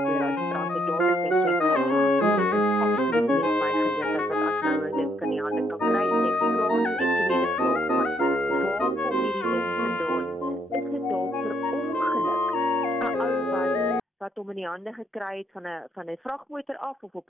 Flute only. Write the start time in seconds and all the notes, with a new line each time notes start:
Already playing: G#5
1.01 F5
1.31 F#5
1.47 F5
1.62 D#5
1.77 C5
1.92 C#5
2.21 G#4
2.37 F#4
2.55 G#4
2.97 C5
3.13 A#4
3.28 C#5
3.42 G#5
3.73 G#5
4.05 G#5
4.35 G#5
4.63 A#5
4.93 A#5
5.23 G#5
5.51 G#5
5.81 A#5
6.11 A#5
6.41 A#5
6.71 A#5
7.01 A5
7.31 A5
7.60 A5
7.90 A5
8.20 A#5
8.51 A#5
8.81 C6
9.12 C6
9.45 C#6
9.79 C#6
10.10 C6
10.42 C6
10.72 F5
11.03 F#5
11.33 G#5
11.63 A#5
11.93 C6
12.53 A#5
12.84 F5
13.14 C5
13.46 C#5
13.75 D#5
13.91 F#5